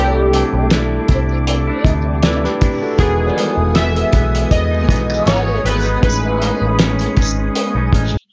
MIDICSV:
0, 0, Header, 1, 7, 480
1, 0, Start_track
1, 0, Key_signature, 4, "major"
1, 0, Tempo, 760456
1, 1888, Time_signature, 4, 2, 24, 8
1, 5159, End_track
2, 0, Start_track
2, 0, Title_t, "Analog synth pad"
2, 0, Program_c, 0, 89
2, 0, Note_on_c, 0, 69, 79
2, 0, Note_on_c, 0, 86, 89
2, 1864, Note_off_c, 0, 86, 0
2, 1866, Note_off_c, 0, 69, 0
2, 1889, Note_on_c, 0, 68, 80
2, 1889, Note_on_c, 0, 80, 77
2, 1892, Note_on_c, 0, 87, 95
2, 3790, Note_off_c, 0, 80, 0
2, 3805, Note_on_c, 0, 83, 77
2, 3807, Note_on_c, 0, 73, 77
2, 5159, Note_off_c, 0, 68, 0
2, 5159, Note_off_c, 0, 73, 0
2, 5159, Note_off_c, 0, 83, 0
2, 5159, Note_off_c, 0, 87, 0
2, 5159, End_track
3, 0, Start_track
3, 0, Title_t, "Synth keys"
3, 0, Program_c, 1, 88
3, 0, Note_on_c, 1, 67, 80
3, 420, Note_off_c, 1, 67, 0
3, 1891, Note_on_c, 1, 68, 99
3, 2369, Note_on_c, 1, 76, 110
3, 2384, Note_off_c, 1, 68, 0
3, 2849, Note_on_c, 1, 75, 97
3, 2863, Note_off_c, 1, 76, 0
3, 3329, Note_on_c, 1, 73, 100
3, 3343, Note_off_c, 1, 75, 0
3, 3552, Note_off_c, 1, 73, 0
3, 3568, Note_on_c, 1, 71, 91
3, 3791, Note_off_c, 1, 71, 0
3, 3810, Note_on_c, 1, 71, 92
3, 4264, Note_off_c, 1, 71, 0
3, 5159, End_track
4, 0, Start_track
4, 0, Title_t, "Tine electric piano"
4, 0, Program_c, 2, 4
4, 0, Control_c, 2, 64, 127
4, 0, Note_on_c, 2, 62, 67
4, 0, Note_on_c, 2, 64, 62
4, 0, Note_on_c, 2, 67, 59
4, 0, Note_on_c, 2, 69, 70
4, 1387, Note_off_c, 2, 67, 0
4, 1392, Note_off_c, 2, 69, 0
4, 1408, Note_on_c, 2, 74, 67
4, 1411, Note_on_c, 2, 71, 56
4, 1533, Note_off_c, 2, 74, 0
4, 1535, Note_off_c, 2, 71, 0
4, 1543, Note_on_c, 2, 71, 67
4, 1547, Note_on_c, 2, 67, 57
4, 1618, Note_off_c, 2, 62, 0
4, 1622, Note_off_c, 2, 64, 0
4, 1770, Note_off_c, 2, 71, 0
4, 1772, Note_off_c, 2, 67, 0
4, 1781, Note_on_c, 2, 69, 68
4, 1784, Note_on_c, 2, 66, 58
4, 1878, Note_on_c, 2, 51, 64
4, 1881, Note_off_c, 2, 66, 0
4, 1889, Note_on_c, 2, 66, 59
4, 1895, Control_c, 2, 64, 0
4, 1896, Note_on_c, 2, 68, 64
4, 1908, Note_on_c, 2, 71, 68
4, 2006, Control_c, 2, 64, 127
4, 2009, Note_off_c, 2, 69, 0
4, 3778, Note_off_c, 2, 51, 0
4, 3784, Note_off_c, 2, 66, 0
4, 3787, Note_off_c, 2, 68, 0
4, 3793, Note_off_c, 2, 71, 0
4, 3796, Note_on_c, 2, 61, 66
4, 3805, Note_on_c, 2, 63, 59
4, 3816, Control_c, 2, 64, 0
4, 3818, Note_on_c, 2, 68, 63
4, 3826, Note_on_c, 2, 71, 65
4, 3924, Control_c, 2, 64, 127
4, 5159, Note_off_c, 2, 61, 0
4, 5159, Note_off_c, 2, 63, 0
4, 5159, Note_off_c, 2, 68, 0
4, 5159, Note_off_c, 2, 71, 0
4, 5159, End_track
5, 0, Start_track
5, 0, Title_t, "Clean electric guitar"
5, 0, Program_c, 3, 27
5, 0, Note_on_c, 3, 48, 73
5, 0, Note_on_c, 3, 57, 83
5, 0, Note_on_c, 3, 62, 83
5, 0, Note_on_c, 3, 64, 81
5, 197, Note_off_c, 3, 48, 0
5, 205, Note_on_c, 3, 48, 63
5, 206, Note_off_c, 3, 57, 0
5, 209, Note_off_c, 3, 62, 0
5, 212, Note_off_c, 3, 64, 0
5, 215, Note_on_c, 3, 57, 65
5, 223, Note_on_c, 3, 62, 61
5, 228, Note_on_c, 3, 64, 62
5, 442, Note_off_c, 3, 57, 0
5, 446, Note_off_c, 3, 48, 0
5, 447, Note_off_c, 3, 62, 0
5, 449, Note_on_c, 3, 57, 89
5, 452, Note_off_c, 3, 64, 0
5, 454, Note_on_c, 3, 62, 86
5, 460, Note_on_c, 3, 64, 90
5, 680, Note_on_c, 3, 48, 63
5, 685, Note_off_c, 3, 57, 0
5, 689, Note_off_c, 3, 62, 0
5, 692, Note_on_c, 3, 57, 74
5, 694, Note_off_c, 3, 64, 0
5, 697, Note_on_c, 3, 62, 76
5, 704, Note_on_c, 3, 64, 83
5, 1048, Note_off_c, 3, 64, 0
5, 1056, Note_off_c, 3, 48, 0
5, 1056, Note_on_c, 3, 64, 72
5, 1062, Note_off_c, 3, 57, 0
5, 1062, Note_off_c, 3, 62, 0
5, 1070, Note_on_c, 3, 62, 58
5, 1081, Note_on_c, 3, 57, 59
5, 1162, Note_on_c, 3, 48, 66
5, 1166, Note_off_c, 3, 57, 0
5, 1166, Note_off_c, 3, 64, 0
5, 1173, Note_off_c, 3, 62, 0
5, 1173, Note_on_c, 3, 57, 77
5, 1180, Note_on_c, 3, 62, 69
5, 1188, Note_on_c, 3, 64, 73
5, 1397, Note_off_c, 3, 48, 0
5, 1403, Note_off_c, 3, 57, 0
5, 1404, Note_on_c, 3, 48, 94
5, 1408, Note_off_c, 3, 62, 0
5, 1411, Note_on_c, 3, 57, 91
5, 1414, Note_off_c, 3, 64, 0
5, 1416, Note_on_c, 3, 62, 94
5, 1421, Note_on_c, 3, 64, 92
5, 1529, Note_off_c, 3, 64, 0
5, 1537, Note_on_c, 3, 64, 69
5, 1538, Note_off_c, 3, 48, 0
5, 1541, Note_off_c, 3, 57, 0
5, 1542, Note_off_c, 3, 62, 0
5, 1549, Note_on_c, 3, 62, 60
5, 1561, Note_on_c, 3, 57, 52
5, 1645, Note_on_c, 3, 48, 67
5, 1646, Note_off_c, 3, 64, 0
5, 1647, Note_off_c, 3, 57, 0
5, 1653, Note_off_c, 3, 62, 0
5, 1654, Note_on_c, 3, 57, 71
5, 1664, Note_on_c, 3, 62, 73
5, 1671, Note_on_c, 3, 64, 80
5, 1773, Note_off_c, 3, 64, 0
5, 1779, Note_off_c, 3, 48, 0
5, 1781, Note_on_c, 3, 64, 54
5, 1783, Note_off_c, 3, 57, 0
5, 1785, Note_off_c, 3, 62, 0
5, 1793, Note_on_c, 3, 62, 50
5, 1802, Note_on_c, 3, 57, 42
5, 1885, Note_on_c, 3, 52, 81
5, 1888, Note_off_c, 3, 64, 0
5, 1891, Note_off_c, 3, 57, 0
5, 1893, Note_on_c, 3, 56, 79
5, 1894, Note_off_c, 3, 62, 0
5, 1897, Note_on_c, 3, 59, 89
5, 1902, Note_on_c, 3, 63, 82
5, 2114, Note_off_c, 3, 52, 0
5, 2122, Note_on_c, 3, 52, 63
5, 2123, Note_off_c, 3, 56, 0
5, 2131, Note_off_c, 3, 59, 0
5, 2131, Note_on_c, 3, 56, 60
5, 2135, Note_off_c, 3, 63, 0
5, 2139, Note_on_c, 3, 59, 64
5, 2145, Note_on_c, 3, 63, 65
5, 2355, Note_off_c, 3, 52, 0
5, 2360, Note_off_c, 3, 56, 0
5, 2362, Note_on_c, 3, 52, 84
5, 2367, Note_off_c, 3, 59, 0
5, 2368, Note_on_c, 3, 56, 86
5, 2375, Note_on_c, 3, 59, 97
5, 2377, Note_off_c, 3, 63, 0
5, 2592, Note_off_c, 3, 52, 0
5, 2599, Note_on_c, 3, 52, 61
5, 2604, Note_off_c, 3, 56, 0
5, 2611, Note_off_c, 3, 59, 0
5, 2612, Note_on_c, 3, 56, 58
5, 2618, Note_on_c, 3, 59, 70
5, 2973, Note_on_c, 3, 63, 58
5, 2976, Note_off_c, 3, 52, 0
5, 2978, Note_off_c, 3, 59, 0
5, 2982, Note_off_c, 3, 56, 0
5, 2985, Note_on_c, 3, 59, 55
5, 2996, Note_on_c, 3, 56, 49
5, 3077, Note_on_c, 3, 52, 63
5, 3080, Note_off_c, 3, 56, 0
5, 3085, Note_off_c, 3, 63, 0
5, 3087, Note_off_c, 3, 59, 0
5, 3087, Note_on_c, 3, 56, 62
5, 3094, Note_on_c, 3, 59, 67
5, 3104, Note_on_c, 3, 63, 73
5, 3315, Note_off_c, 3, 52, 0
5, 3322, Note_on_c, 3, 52, 76
5, 3323, Note_off_c, 3, 56, 0
5, 3327, Note_off_c, 3, 59, 0
5, 3330, Note_off_c, 3, 63, 0
5, 3330, Note_on_c, 3, 56, 78
5, 3334, Note_on_c, 3, 59, 79
5, 3338, Note_on_c, 3, 63, 80
5, 3442, Note_off_c, 3, 63, 0
5, 3450, Note_on_c, 3, 63, 57
5, 3456, Note_off_c, 3, 59, 0
5, 3457, Note_off_c, 3, 52, 0
5, 3461, Note_off_c, 3, 56, 0
5, 3463, Note_on_c, 3, 59, 53
5, 3472, Note_on_c, 3, 56, 46
5, 3563, Note_off_c, 3, 63, 0
5, 3563, Note_on_c, 3, 52, 63
5, 3564, Note_off_c, 3, 56, 0
5, 3570, Note_off_c, 3, 59, 0
5, 3571, Note_on_c, 3, 56, 59
5, 3579, Note_on_c, 3, 59, 67
5, 3584, Note_on_c, 3, 63, 70
5, 3683, Note_off_c, 3, 63, 0
5, 3691, Note_on_c, 3, 63, 54
5, 3698, Note_off_c, 3, 52, 0
5, 3698, Note_off_c, 3, 59, 0
5, 3702, Note_off_c, 3, 56, 0
5, 3706, Note_on_c, 3, 59, 50
5, 3716, Note_on_c, 3, 56, 48
5, 3800, Note_on_c, 3, 45, 71
5, 3802, Note_off_c, 3, 56, 0
5, 3803, Note_off_c, 3, 63, 0
5, 3809, Note_on_c, 3, 56, 80
5, 3811, Note_off_c, 3, 59, 0
5, 3815, Note_on_c, 3, 61, 84
5, 3818, Note_on_c, 3, 63, 86
5, 4032, Note_off_c, 3, 45, 0
5, 4040, Note_on_c, 3, 45, 58
5, 4043, Note_off_c, 3, 56, 0
5, 4049, Note_off_c, 3, 61, 0
5, 4050, Note_on_c, 3, 56, 64
5, 4053, Note_off_c, 3, 63, 0
5, 4057, Note_on_c, 3, 61, 56
5, 4064, Note_on_c, 3, 63, 62
5, 4274, Note_off_c, 3, 45, 0
5, 4280, Note_off_c, 3, 56, 0
5, 4282, Note_on_c, 3, 45, 83
5, 4287, Note_off_c, 3, 61, 0
5, 4288, Note_on_c, 3, 56, 82
5, 4290, Note_off_c, 3, 63, 0
5, 4294, Note_on_c, 3, 61, 85
5, 4298, Note_on_c, 3, 63, 91
5, 4522, Note_off_c, 3, 56, 0
5, 4525, Note_off_c, 3, 45, 0
5, 4529, Note_off_c, 3, 61, 0
5, 4529, Note_on_c, 3, 56, 71
5, 4533, Note_off_c, 3, 63, 0
5, 4536, Note_on_c, 3, 61, 77
5, 4544, Note_on_c, 3, 63, 75
5, 4889, Note_off_c, 3, 63, 0
5, 4896, Note_on_c, 3, 63, 60
5, 4900, Note_off_c, 3, 56, 0
5, 4901, Note_off_c, 3, 61, 0
5, 4908, Note_on_c, 3, 61, 62
5, 4918, Note_on_c, 3, 56, 56
5, 5002, Note_off_c, 3, 56, 0
5, 5003, Note_on_c, 3, 45, 69
5, 5006, Note_off_c, 3, 63, 0
5, 5010, Note_off_c, 3, 61, 0
5, 5010, Note_on_c, 3, 56, 76
5, 5018, Note_on_c, 3, 61, 71
5, 5024, Note_on_c, 3, 63, 77
5, 5159, Note_off_c, 3, 45, 0
5, 5159, Note_off_c, 3, 56, 0
5, 5159, Note_off_c, 3, 61, 0
5, 5159, Note_off_c, 3, 63, 0
5, 5159, End_track
6, 0, Start_track
6, 0, Title_t, "Picked electric bass"
6, 0, Program_c, 4, 34
6, 0, Note_on_c, 4, 36, 88
6, 265, Note_off_c, 4, 36, 0
6, 337, Note_on_c, 4, 35, 81
6, 616, Note_off_c, 4, 35, 0
6, 687, Note_on_c, 4, 36, 95
6, 1072, Note_off_c, 4, 36, 0
6, 1165, Note_on_c, 4, 38, 89
6, 1550, Note_off_c, 4, 38, 0
6, 1885, Note_on_c, 4, 28, 92
6, 2078, Note_off_c, 4, 28, 0
6, 2257, Note_on_c, 4, 28, 97
6, 2537, Note_off_c, 4, 28, 0
6, 2610, Note_on_c, 4, 35, 98
6, 2801, Note_off_c, 4, 35, 0
6, 2847, Note_on_c, 4, 40, 90
6, 3083, Note_off_c, 4, 40, 0
6, 3083, Note_on_c, 4, 35, 90
6, 3277, Note_off_c, 4, 35, 0
6, 3322, Note_on_c, 4, 32, 83
6, 3517, Note_off_c, 4, 32, 0
6, 3565, Note_on_c, 4, 32, 103
6, 3759, Note_off_c, 4, 32, 0
6, 3806, Note_on_c, 4, 33, 92
6, 4104, Note_off_c, 4, 33, 0
6, 4177, Note_on_c, 4, 33, 82
6, 4456, Note_off_c, 4, 33, 0
6, 4526, Note_on_c, 4, 32, 91
6, 4719, Note_off_c, 4, 32, 0
6, 4892, Note_on_c, 4, 35, 80
6, 4981, Note_off_c, 4, 35, 0
6, 5003, Note_on_c, 4, 33, 88
6, 5111, Note_off_c, 4, 33, 0
6, 5138, Note_on_c, 4, 32, 84
6, 5159, Note_off_c, 4, 32, 0
6, 5159, End_track
7, 0, Start_track
7, 0, Title_t, "Drums"
7, 211, Note_on_c, 9, 42, 70
7, 274, Note_off_c, 9, 42, 0
7, 444, Note_on_c, 9, 42, 100
7, 449, Note_on_c, 9, 38, 118
7, 508, Note_off_c, 9, 42, 0
7, 513, Note_off_c, 9, 38, 0
7, 684, Note_on_c, 9, 42, 68
7, 688, Note_on_c, 9, 36, 83
7, 747, Note_off_c, 9, 42, 0
7, 751, Note_off_c, 9, 36, 0
7, 930, Note_on_c, 9, 42, 93
7, 993, Note_off_c, 9, 42, 0
7, 1165, Note_on_c, 9, 36, 90
7, 1175, Note_on_c, 9, 42, 62
7, 1228, Note_off_c, 9, 36, 0
7, 1238, Note_off_c, 9, 42, 0
7, 1405, Note_on_c, 9, 42, 99
7, 1410, Note_on_c, 9, 38, 108
7, 1468, Note_off_c, 9, 42, 0
7, 1473, Note_off_c, 9, 38, 0
7, 1543, Note_on_c, 9, 38, 33
7, 1606, Note_off_c, 9, 38, 0
7, 1649, Note_on_c, 9, 42, 62
7, 1652, Note_on_c, 9, 36, 93
7, 1712, Note_off_c, 9, 42, 0
7, 1715, Note_off_c, 9, 36, 0
7, 1884, Note_on_c, 9, 42, 76
7, 1886, Note_on_c, 9, 36, 111
7, 1947, Note_off_c, 9, 42, 0
7, 1949, Note_off_c, 9, 36, 0
7, 2132, Note_on_c, 9, 42, 72
7, 2195, Note_off_c, 9, 42, 0
7, 2366, Note_on_c, 9, 42, 96
7, 2371, Note_on_c, 9, 38, 116
7, 2429, Note_off_c, 9, 42, 0
7, 2434, Note_off_c, 9, 38, 0
7, 2502, Note_on_c, 9, 42, 48
7, 2565, Note_off_c, 9, 42, 0
7, 2604, Note_on_c, 9, 42, 70
7, 2608, Note_on_c, 9, 36, 83
7, 2667, Note_off_c, 9, 42, 0
7, 2671, Note_off_c, 9, 36, 0
7, 2744, Note_on_c, 9, 42, 56
7, 2807, Note_off_c, 9, 42, 0
7, 2847, Note_on_c, 9, 36, 83
7, 2848, Note_on_c, 9, 42, 89
7, 2910, Note_off_c, 9, 36, 0
7, 2912, Note_off_c, 9, 42, 0
7, 3084, Note_on_c, 9, 36, 86
7, 3095, Note_on_c, 9, 42, 63
7, 3148, Note_off_c, 9, 36, 0
7, 3158, Note_off_c, 9, 42, 0
7, 3326, Note_on_c, 9, 42, 92
7, 3331, Note_on_c, 9, 38, 115
7, 3389, Note_off_c, 9, 42, 0
7, 3394, Note_off_c, 9, 38, 0
7, 3571, Note_on_c, 9, 42, 63
7, 3634, Note_off_c, 9, 42, 0
7, 3806, Note_on_c, 9, 36, 112
7, 3806, Note_on_c, 9, 42, 69
7, 3869, Note_off_c, 9, 36, 0
7, 3869, Note_off_c, 9, 42, 0
7, 4050, Note_on_c, 9, 42, 74
7, 4113, Note_off_c, 9, 42, 0
7, 4284, Note_on_c, 9, 42, 98
7, 4289, Note_on_c, 9, 38, 125
7, 4347, Note_off_c, 9, 42, 0
7, 4352, Note_off_c, 9, 38, 0
7, 4423, Note_on_c, 9, 42, 47
7, 4486, Note_off_c, 9, 42, 0
7, 4523, Note_on_c, 9, 42, 70
7, 4527, Note_on_c, 9, 36, 83
7, 4586, Note_off_c, 9, 42, 0
7, 4590, Note_off_c, 9, 36, 0
7, 4768, Note_on_c, 9, 42, 92
7, 4831, Note_off_c, 9, 42, 0
7, 5003, Note_on_c, 9, 36, 78
7, 5013, Note_on_c, 9, 42, 69
7, 5066, Note_off_c, 9, 36, 0
7, 5076, Note_off_c, 9, 42, 0
7, 5159, End_track
0, 0, End_of_file